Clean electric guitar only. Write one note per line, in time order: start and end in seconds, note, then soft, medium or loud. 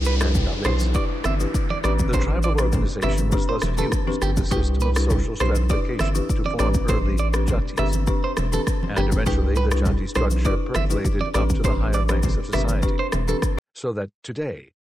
0.06 0.14 B4 medium
0.66 0.74 C5 medium
0.96 1.03 D5 medium
1.25 1.33 E5 medium
1.70 1.78 D5 medium
1.84 1.92 D5 medium
2.14 2.22 C5 medium
2.44 2.52 D5 medium
3.04 3.11 E5 medium
3.49 3.56 C5 medium
3.79 3.86 A4 medium
4.22 4.30 G4 medium
4.52 4.60 G4 loud
4.82 4.90 B4 medium
5.41 5.49 C5 medium
5.71 5.79 D5 medium
6.01 6.08 E5 medium
6.46 6.53 D5 medium
6.60 6.68 D5 medium
6.90 6.97 C5 medium
7.19 7.27 D5 medium
7.79 7.87 E5 medium
8.24 8.31 C5 medium
8.54 8.61 A4 medium
8.98 9.05 G4 medium
9.27 9.35 G4 loud
9.57 9.65 B4 medium
10.16 10.24 C5 medium
10.46 10.54 D5 medium
10.76 10.83 E5 medium
11.21 11.28 D5 medium
11.35 11.43 D5 medium
11.65 11.73 C5 medium
11.94 12.02 D5 medium
12.54 12.62 E5 medium
12.99 13.06 C5 medium
13.29 13.36 A4 medium